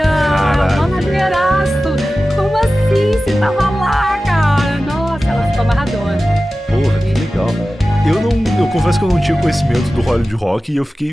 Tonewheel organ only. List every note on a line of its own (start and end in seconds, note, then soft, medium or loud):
0.03 0.45 G3 medium
0.03 0.46 B3 medium
0.03 0.46 D4 medium
0.03 0.46 F#4 medium
0.03 0.46 A4 medium
0.67 1.20 G3 medium
0.67 1.21 B3 medium
0.67 1.21 D4 medium
0.67 1.21 F#4 medium
0.67 1.21 B4 medium
1.49 1.81 G3 medium
1.49 1.81 B3 medium
1.49 1.81 D4 medium
1.49 1.81 F#4 medium
1.49 1.81 A4 medium
1.97 2.39 G3 medium
1.97 2.39 B3 medium
1.97 2.40 D4 medium
1.97 2.40 F#4 medium
1.97 2.40 B4 medium
2.61 3.04 G#3 medium
2.61 3.04 C4 medium
2.61 3.04 D#4 medium
2.61 3.04 F#4 medium
2.61 3.04 A#4 medium
3.26 3.79 G#3 medium
3.26 3.79 C4 medium
3.26 3.80 D#4 medium
3.26 3.80 F#4 soft
3.26 3.80 A#4 medium
4.08 4.40 G#3 medium
4.08 4.40 C4 medium
4.08 4.40 D#4 medium
4.08 4.40 F#4 soft
4.08 4.40 A#4 medium
4.55 4.98 G#3 medium
4.55 4.98 C4 medium
4.55 4.98 D#4 medium
4.55 4.98 F#4 medium
4.55 4.98 G#4 medium
5.19 5.62 G#3 medium
5.19 5.62 C#4 medium
5.19 5.63 D#4 medium
5.19 5.63 F4 medium
5.19 5.63 C5 medium
5.85 6.38 G#3 medium
5.85 6.38 C#4 medium
5.85 6.39 D#4 soft
5.85 6.39 F4 medium
5.85 6.39 A#4 medium
6.68 6.99 G#3 medium
6.68 6.99 C#4 medium
6.68 6.99 D#4 medium
6.68 6.99 F4 medium
6.68 6.99 C#5 medium
7.15 7.57 G#3 medium
7.15 7.58 C#4 medium
7.15 7.58 D#4 medium
7.15 7.58 F4 medium
7.15 7.58 A#4 medium
7.79 8.22 G#3 medium
7.79 8.22 B3 medium
7.79 8.22 D4 medium
7.79 8.22 F#4 medium
7.79 8.23 B4 medium
8.44 8.97 G#3 medium
8.44 8.97 B3 soft
8.44 8.98 D4 soft
8.44 8.98 F#4 medium
8.44 8.98 G#4 medium
9.26 9.58 G3 medium
9.26 9.58 C#4 medium
9.26 9.58 D4 medium
9.26 9.58 F4 medium
9.26 9.58 B4 medium
9.74 10.16 G3 medium
9.74 10.16 C#4 medium
9.74 10.17 D4 medium
9.74 10.17 F4 medium
9.74 10.17 C#5 medium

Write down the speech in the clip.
Caralho, maneiraço! Como assim? Você tava lá, cara? Nossa, ela ficou amarradona. Porra, que legal. Eu não, eu confesso que eu não tinha conhecimento do Hollywood Rock e eu fiquei